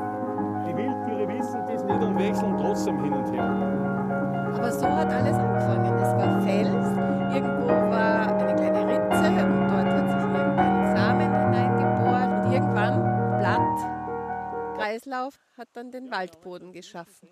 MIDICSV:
0, 0, Header, 1, 2, 480
1, 0, Start_track
1, 0, Tempo, 501253
1, 375, Time_signature, 3, 2, 24, 8
1, 2771, Tempo, 480000
1, 10931, Tempo, 503778
1, 13331, Tempo, 483481
1, 14587, End_track
2, 0, Start_track
2, 0, Title_t, "Grand piano"
2, 0, Program_c, 0, 0
2, 0, Control_c, 0, 64, 127
2, 0, Note_on_c, 0, 44, 63
2, 0, Note_on_c, 0, 60, 43
2, 0, Note_on_c, 0, 68, 48
2, 0, Note_on_c, 0, 72, 51
2, 0, Note_on_c, 0, 78, 51
2, 0, Note_on_c, 0, 80, 48
2, 2, Note_off_c, 0, 78, 0
2, 2, Note_on_c, 0, 78, 51
2, 122, Note_off_c, 0, 72, 0
2, 122, Note_on_c, 0, 72, 46
2, 146, Note_off_c, 0, 60, 0
2, 199, Note_off_c, 0, 78, 0
2, 209, Note_on_c, 0, 60, 39
2, 256, Note_off_c, 0, 68, 0
2, 256, Note_on_c, 0, 68, 41
2, 321, Note_off_c, 0, 72, 0
2, 324, Note_off_c, 0, 44, 0
2, 362, Note_off_c, 0, 80, 0
2, 362, Note_on_c, 0, 80, 49
2, 364, Note_on_c, 0, 44, 53
2, 396, Control_c, 0, 64, 0
2, 451, Note_off_c, 0, 68, 0
2, 472, Note_off_c, 0, 60, 0
2, 514, Note_on_c, 0, 78, 41
2, 529, Control_c, 0, 64, 127
2, 565, Note_off_c, 0, 80, 0
2, 612, Note_on_c, 0, 72, 41
2, 700, Note_on_c, 0, 60, 36
2, 701, Note_off_c, 0, 78, 0
2, 732, Note_on_c, 0, 68, 41
2, 810, Note_off_c, 0, 72, 0
2, 843, Note_on_c, 0, 80, 47
2, 930, Note_off_c, 0, 68, 0
2, 958, Note_off_c, 0, 60, 0
2, 975, Note_on_c, 0, 78, 41
2, 1019, Note_on_c, 0, 60, 39
2, 1045, Note_off_c, 0, 80, 0
2, 1099, Note_on_c, 0, 72, 43
2, 1172, Note_off_c, 0, 78, 0
2, 1224, Note_on_c, 0, 68, 43
2, 1278, Note_off_c, 0, 60, 0
2, 1294, Note_off_c, 0, 72, 0
2, 1331, Note_on_c, 0, 60, 40
2, 1337, Note_on_c, 0, 80, 45
2, 1418, Note_off_c, 0, 68, 0
2, 1466, Note_on_c, 0, 78, 42
2, 1536, Note_off_c, 0, 80, 0
2, 1598, Note_off_c, 0, 60, 0
2, 1598, Note_on_c, 0, 72, 39
2, 1656, Note_on_c, 0, 60, 37
2, 1661, Note_off_c, 0, 78, 0
2, 1691, Note_on_c, 0, 68, 37
2, 1785, Note_off_c, 0, 44, 0
2, 1786, Note_off_c, 0, 72, 0
2, 1810, Note_on_c, 0, 27, 60
2, 1816, Note_on_c, 0, 80, 72
2, 1819, Note_off_c, 0, 68, 0
2, 1821, Note_on_c, 0, 39, 65
2, 1822, Note_off_c, 0, 60, 0
2, 1849, Control_c, 0, 64, 0
2, 1937, Note_on_c, 0, 68, 48
2, 1979, Control_c, 0, 64, 127
2, 2011, Note_off_c, 0, 80, 0
2, 2062, Note_on_c, 0, 72, 48
2, 2069, Note_on_c, 0, 80, 53
2, 2130, Note_off_c, 0, 68, 0
2, 2167, Note_on_c, 0, 51, 50
2, 2169, Note_off_c, 0, 72, 0
2, 2173, Note_off_c, 0, 80, 0
2, 2176, Note_on_c, 0, 63, 47
2, 2279, Note_on_c, 0, 80, 58
2, 2363, Note_off_c, 0, 51, 0
2, 2368, Note_off_c, 0, 63, 0
2, 2398, Note_on_c, 0, 63, 49
2, 2404, Note_on_c, 0, 68, 50
2, 2478, Note_off_c, 0, 80, 0
2, 2522, Note_on_c, 0, 72, 49
2, 2528, Note_on_c, 0, 80, 53
2, 2596, Note_off_c, 0, 63, 0
2, 2600, Note_off_c, 0, 68, 0
2, 2634, Note_off_c, 0, 72, 0
2, 2637, Note_off_c, 0, 80, 0
2, 2640, Note_on_c, 0, 51, 53
2, 2759, Note_on_c, 0, 80, 55
2, 2836, Note_off_c, 0, 51, 0
2, 2872, Note_on_c, 0, 68, 52
2, 2959, Note_off_c, 0, 80, 0
2, 2987, Note_on_c, 0, 72, 52
2, 2995, Note_on_c, 0, 80, 54
2, 3076, Note_off_c, 0, 68, 0
2, 3108, Note_off_c, 0, 72, 0
2, 3112, Note_off_c, 0, 80, 0
2, 3114, Note_on_c, 0, 51, 47
2, 3205, Note_off_c, 0, 27, 0
2, 3211, Note_off_c, 0, 39, 0
2, 3245, Note_off_c, 0, 51, 0
2, 3248, Note_on_c, 0, 27, 59
2, 3255, Note_on_c, 0, 77, 72
2, 3262, Note_on_c, 0, 39, 62
2, 3275, Control_c, 0, 64, 0
2, 3364, Note_on_c, 0, 68, 51
2, 3435, Control_c, 0, 64, 127
2, 3449, Note_off_c, 0, 77, 0
2, 3483, Note_on_c, 0, 77, 51
2, 3488, Note_on_c, 0, 73, 47
2, 3564, Note_off_c, 0, 68, 0
2, 3599, Note_off_c, 0, 77, 0
2, 3600, Note_on_c, 0, 49, 51
2, 3601, Note_off_c, 0, 73, 0
2, 3720, Note_on_c, 0, 77, 56
2, 3802, Note_off_c, 0, 49, 0
2, 3851, Note_on_c, 0, 68, 50
2, 3922, Note_off_c, 0, 77, 0
2, 3973, Note_on_c, 0, 77, 54
2, 3976, Note_on_c, 0, 73, 49
2, 4048, Note_off_c, 0, 68, 0
2, 4085, Note_off_c, 0, 77, 0
2, 4087, Note_off_c, 0, 73, 0
2, 4093, Note_on_c, 0, 49, 54
2, 4213, Note_on_c, 0, 77, 56
2, 4290, Note_off_c, 0, 49, 0
2, 4335, Note_on_c, 0, 68, 54
2, 4411, Note_off_c, 0, 77, 0
2, 4458, Note_on_c, 0, 73, 54
2, 4465, Note_on_c, 0, 77, 54
2, 4532, Note_off_c, 0, 68, 0
2, 4569, Note_off_c, 0, 73, 0
2, 4573, Note_off_c, 0, 77, 0
2, 4595, Note_on_c, 0, 49, 50
2, 4661, Note_off_c, 0, 27, 0
2, 4668, Note_off_c, 0, 39, 0
2, 4700, Note_on_c, 0, 27, 60
2, 4706, Note_on_c, 0, 39, 64
2, 4707, Note_on_c, 0, 78, 78
2, 4710, Note_off_c, 0, 49, 0
2, 4720, Control_c, 0, 64, 0
2, 4839, Note_on_c, 0, 70, 53
2, 4888, Control_c, 0, 64, 127
2, 4897, Note_off_c, 0, 78, 0
2, 4945, Note_on_c, 0, 78, 56
2, 4950, Note_on_c, 0, 75, 49
2, 5022, Note_off_c, 0, 70, 0
2, 5052, Note_off_c, 0, 78, 0
2, 5054, Note_off_c, 0, 75, 0
2, 5060, Note_on_c, 0, 46, 54
2, 5198, Note_on_c, 0, 78, 59
2, 5252, Note_off_c, 0, 46, 0
2, 5310, Note_on_c, 0, 70, 52
2, 5380, Note_off_c, 0, 78, 0
2, 5414, Note_on_c, 0, 75, 51
2, 5423, Note_on_c, 0, 78, 59
2, 5495, Note_off_c, 0, 70, 0
2, 5523, Note_off_c, 0, 75, 0
2, 5528, Note_off_c, 0, 78, 0
2, 5533, Note_on_c, 0, 46, 58
2, 5648, Note_on_c, 0, 78, 59
2, 5725, Note_off_c, 0, 46, 0
2, 5767, Note_on_c, 0, 70, 59
2, 5841, Note_off_c, 0, 78, 0
2, 5882, Note_on_c, 0, 75, 53
2, 5884, Note_on_c, 0, 78, 58
2, 5960, Note_off_c, 0, 70, 0
2, 5994, Note_off_c, 0, 75, 0
2, 5995, Note_off_c, 0, 78, 0
2, 6007, Note_on_c, 0, 46, 54
2, 6079, Note_off_c, 0, 27, 0
2, 6090, Note_off_c, 0, 39, 0
2, 6094, Note_on_c, 0, 27, 65
2, 6107, Note_on_c, 0, 39, 71
2, 6107, Note_on_c, 0, 77, 82
2, 6128, Note_off_c, 0, 46, 0
2, 6147, Control_c, 0, 64, 0
2, 6221, Note_on_c, 0, 68, 57
2, 6308, Note_off_c, 0, 77, 0
2, 6310, Control_c, 0, 64, 127
2, 6353, Note_on_c, 0, 73, 57
2, 6360, Note_on_c, 0, 77, 56
2, 6424, Note_off_c, 0, 68, 0
2, 6466, Note_off_c, 0, 73, 0
2, 6470, Note_off_c, 0, 77, 0
2, 6474, Note_on_c, 0, 49, 57
2, 6610, Note_on_c, 0, 77, 61
2, 6670, Note_off_c, 0, 49, 0
2, 6717, Note_on_c, 0, 68, 54
2, 6798, Note_off_c, 0, 77, 0
2, 6847, Note_on_c, 0, 73, 58
2, 6849, Note_on_c, 0, 77, 65
2, 6912, Note_off_c, 0, 68, 0
2, 6952, Note_off_c, 0, 73, 0
2, 6954, Note_off_c, 0, 77, 0
2, 6969, Note_on_c, 0, 49, 63
2, 7079, Note_on_c, 0, 77, 64
2, 7156, Note_off_c, 0, 49, 0
2, 7209, Note_on_c, 0, 68, 65
2, 7270, Note_off_c, 0, 77, 0
2, 7311, Note_on_c, 0, 73, 57
2, 7320, Note_on_c, 0, 77, 67
2, 7394, Note_off_c, 0, 68, 0
2, 7422, Note_off_c, 0, 73, 0
2, 7426, Note_off_c, 0, 77, 0
2, 7451, Note_on_c, 0, 49, 62
2, 7499, Note_off_c, 0, 27, 0
2, 7506, Note_off_c, 0, 39, 0
2, 7549, Note_on_c, 0, 27, 71
2, 7563, Note_on_c, 0, 39, 75
2, 7563, Note_on_c, 0, 75, 92
2, 7564, Note_off_c, 0, 49, 0
2, 7576, Control_c, 0, 64, 0
2, 7681, Note_on_c, 0, 68, 65
2, 7752, Note_off_c, 0, 75, 0
2, 7760, Control_c, 0, 64, 127
2, 7791, Note_on_c, 0, 72, 58
2, 7799, Note_on_c, 0, 75, 65
2, 7871, Note_off_c, 0, 68, 0
2, 7901, Note_off_c, 0, 72, 0
2, 7906, Note_off_c, 0, 75, 0
2, 7920, Note_on_c, 0, 51, 65
2, 7923, Note_on_c, 0, 63, 56
2, 8042, Note_on_c, 0, 75, 69
2, 8110, Note_off_c, 0, 51, 0
2, 8112, Note_off_c, 0, 63, 0
2, 8145, Note_on_c, 0, 63, 58
2, 8150, Note_on_c, 0, 68, 59
2, 8231, Note_off_c, 0, 75, 0
2, 8282, Note_on_c, 0, 72, 63
2, 8293, Note_on_c, 0, 75, 72
2, 8343, Note_off_c, 0, 63, 0
2, 8345, Note_off_c, 0, 68, 0
2, 8387, Note_off_c, 0, 72, 0
2, 8393, Note_off_c, 0, 75, 0
2, 8401, Note_on_c, 0, 51, 70
2, 8533, Note_on_c, 0, 75, 67
2, 8590, Note_off_c, 0, 51, 0
2, 8629, Note_on_c, 0, 68, 71
2, 8716, Note_off_c, 0, 75, 0
2, 8752, Note_on_c, 0, 72, 66
2, 8757, Note_on_c, 0, 75, 72
2, 8825, Note_off_c, 0, 68, 0
2, 8862, Note_off_c, 0, 72, 0
2, 8865, Note_off_c, 0, 75, 0
2, 8875, Note_on_c, 0, 51, 62
2, 8953, Note_off_c, 0, 27, 0
2, 8960, Note_off_c, 0, 39, 0
2, 8979, Note_on_c, 0, 27, 80
2, 8986, Note_on_c, 0, 77, 100
2, 8987, Note_on_c, 0, 39, 83
2, 8997, Note_off_c, 0, 51, 0
2, 9015, Control_c, 0, 64, 0
2, 9114, Note_on_c, 0, 68, 69
2, 9185, Note_off_c, 0, 77, 0
2, 9211, Control_c, 0, 64, 127
2, 9241, Note_on_c, 0, 73, 62
2, 9247, Note_on_c, 0, 77, 72
2, 9309, Note_off_c, 0, 68, 0
2, 9349, Note_off_c, 0, 73, 0
2, 9352, Note_off_c, 0, 77, 0
2, 9362, Note_on_c, 0, 49, 67
2, 9481, Note_on_c, 0, 77, 73
2, 9555, Note_off_c, 0, 49, 0
2, 9586, Note_on_c, 0, 68, 66
2, 9674, Note_off_c, 0, 77, 0
2, 9730, Note_on_c, 0, 73, 67
2, 9734, Note_on_c, 0, 77, 78
2, 9788, Note_off_c, 0, 68, 0
2, 9836, Note_off_c, 0, 73, 0
2, 9838, Note_off_c, 0, 77, 0
2, 9843, Note_on_c, 0, 49, 69
2, 9962, Note_on_c, 0, 77, 72
2, 10037, Note_off_c, 0, 49, 0
2, 10098, Note_on_c, 0, 68, 67
2, 10157, Note_off_c, 0, 77, 0
2, 10217, Note_on_c, 0, 73, 67
2, 10223, Note_on_c, 0, 77, 72
2, 10286, Note_off_c, 0, 68, 0
2, 10322, Note_off_c, 0, 73, 0
2, 10325, Note_off_c, 0, 77, 0
2, 10343, Note_on_c, 0, 49, 64
2, 10401, Note_off_c, 0, 27, 0
2, 10405, Note_off_c, 0, 39, 0
2, 10448, Note_on_c, 0, 27, 73
2, 10455, Note_on_c, 0, 39, 83
2, 10455, Note_on_c, 0, 78, 93
2, 10457, Note_off_c, 0, 49, 0
2, 10465, Control_c, 0, 64, 0
2, 10569, Note_on_c, 0, 70, 66
2, 10629, Control_c, 0, 64, 127
2, 10645, Note_off_c, 0, 78, 0
2, 10695, Note_on_c, 0, 75, 61
2, 10697, Note_on_c, 0, 78, 64
2, 10762, Note_off_c, 0, 70, 0
2, 10802, Note_off_c, 0, 75, 0
2, 10802, Note_off_c, 0, 78, 0
2, 10830, Note_on_c, 0, 46, 64
2, 10949, Note_on_c, 0, 78, 70
2, 11011, Note_off_c, 0, 46, 0
2, 11064, Note_on_c, 0, 70, 60
2, 11128, Note_off_c, 0, 78, 0
2, 11186, Note_on_c, 0, 78, 62
2, 11188, Note_on_c, 0, 75, 58
2, 11245, Note_off_c, 0, 70, 0
2, 11284, Note_off_c, 0, 78, 0
2, 11285, Note_off_c, 0, 75, 0
2, 11298, Note_on_c, 0, 46, 63
2, 11424, Note_on_c, 0, 78, 63
2, 11481, Note_off_c, 0, 46, 0
2, 11537, Note_on_c, 0, 70, 60
2, 11604, Note_off_c, 0, 78, 0
2, 11667, Note_on_c, 0, 75, 52
2, 11670, Note_on_c, 0, 78, 58
2, 11721, Note_off_c, 0, 70, 0
2, 11763, Note_off_c, 0, 75, 0
2, 11765, Note_off_c, 0, 78, 0
2, 11779, Note_on_c, 0, 46, 52
2, 11843, Note_off_c, 0, 27, 0
2, 11847, Note_off_c, 0, 39, 0
2, 11878, Note_on_c, 0, 27, 62
2, 11883, Note_on_c, 0, 78, 82
2, 11887, Note_on_c, 0, 39, 64
2, 11891, Note_off_c, 0, 46, 0
2, 11902, Control_c, 0, 64, 0
2, 12021, Note_on_c, 0, 70, 54
2, 12077, Note_off_c, 0, 78, 0
2, 12089, Control_c, 0, 64, 127
2, 12121, Note_on_c, 0, 75, 49
2, 12132, Note_on_c, 0, 78, 55
2, 12206, Note_off_c, 0, 70, 0
2, 12231, Note_off_c, 0, 75, 0
2, 12237, Note_off_c, 0, 78, 0
2, 12245, Note_on_c, 0, 46, 50
2, 12356, Note_on_c, 0, 78, 59
2, 12438, Note_off_c, 0, 46, 0
2, 12479, Note_on_c, 0, 70, 51
2, 12554, Note_off_c, 0, 78, 0
2, 12600, Note_on_c, 0, 75, 50
2, 12602, Note_on_c, 0, 78, 57
2, 12675, Note_off_c, 0, 70, 0
2, 12711, Note_off_c, 0, 75, 0
2, 12712, Note_off_c, 0, 78, 0
2, 12713, Note_on_c, 0, 46, 51
2, 12833, Note_on_c, 0, 78, 53
2, 12913, Note_off_c, 0, 46, 0
2, 12951, Note_on_c, 0, 70, 51
2, 13035, Note_off_c, 0, 78, 0
2, 13084, Note_on_c, 0, 75, 47
2, 13088, Note_on_c, 0, 78, 52
2, 13156, Note_off_c, 0, 70, 0
2, 13197, Note_off_c, 0, 75, 0
2, 13199, Note_off_c, 0, 78, 0
2, 13224, Note_on_c, 0, 46, 46
2, 13292, Note_off_c, 0, 27, 0
2, 13297, Note_off_c, 0, 39, 0
2, 13312, Note_on_c, 0, 82, 65
2, 13316, Note_on_c, 0, 39, 54
2, 13338, Note_off_c, 0, 46, 0
2, 13353, Control_c, 0, 64, 0
2, 13513, Control_c, 0, 64, 127
2, 13579, Note_on_c, 0, 78, 44
2, 13712, Note_off_c, 0, 82, 0
2, 13826, Note_on_c, 0, 70, 46
2, 13962, Note_off_c, 0, 78, 0
2, 14038, Note_on_c, 0, 78, 50
2, 14203, Note_off_c, 0, 70, 0
2, 14275, Note_on_c, 0, 70, 45
2, 14428, Note_off_c, 0, 78, 0
2, 14528, Note_on_c, 0, 73, 46
2, 14587, Note_off_c, 0, 39, 0
2, 14587, Note_off_c, 0, 70, 0
2, 14587, Note_off_c, 0, 73, 0
2, 14587, End_track
0, 0, End_of_file